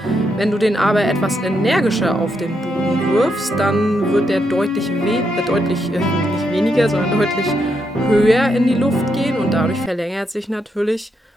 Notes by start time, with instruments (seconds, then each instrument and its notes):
0.03 upright piano B1 B2 D3 G3 B3 F4, cello A3
0.31 cello G3
0.78 upright piano B1 B2 D3 G3 B3 F4
1.02 upright piano B1 B2 D3 G3 B3 F4, cello B3
1.29 cello B3
1.51 upright piano B1 B2 D3 G3 B3 F4, cello G3
1.76 cello A3
1.83 upright piano A1
1.89 upright piano A#1
1.96 upright piano B1
2.01 upright piano C2 C3 E3 G3 C4 G4, cello G3
2.26 cello G#3
2.50 cello C4
2.75 upright piano G1 G2 E3 G3 C4 G4
2.99 upright piano C2 C3 E3 G3 C4 G4, clarinet G4
3.24 clarinet G#4
3.50 upright piano G1 G2 E3 G3 C4 G4, clarinet G4
4.01 upright piano A#1 A#2 F3 A#3 C#4 G#4, cello C#4
4.28 cello C#4
4.77 upright piano F1 F2 F3 A#3 C#4 G#4
5.01 upright piano A#1 A#2 F3 A#3 C#4 G#4, cello F4
5.24 cello F4
5.49 upright piano F1 F2 F3 A#3 C#4 G#4, cello C#4
5.82 upright piano E2
5.87 upright piano F2
5.93 upright piano F#2
5.99 upright piano G1 G2 F3 B3 D4 G4, cello E4
6.23 cello D4
6.73 upright piano D2 D3 F3 B3 D4 G4
6.97 upright piano G1 G2 F3 B3 D4 G4, cello F4
7.22 cello F4
7.46 upright piano D2 D3 F3 B3 D4 G4, cello D4
7.95 upright piano C2 C3 E3 A#3 C4 G4, cello C4
8.19 cello A#3
8.70 upright piano G1 G2 E3 A#3 C4 G4
8.92 upright piano C2 C3 E3 A#3 C4 G4, cello C4
9.17 cello C4
9.41 upright piano G1 G2 E3 A#3 C4 G4, cello A#3
9.65 cello C4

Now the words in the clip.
Wenn du den aber etwas energischer auf den Boden wirfst, dann wird der deutlich, we äh, deutlich äh, nicht weniger, sondern deutlich höher in die Luft gehen und dadurch verlängert sich natürlich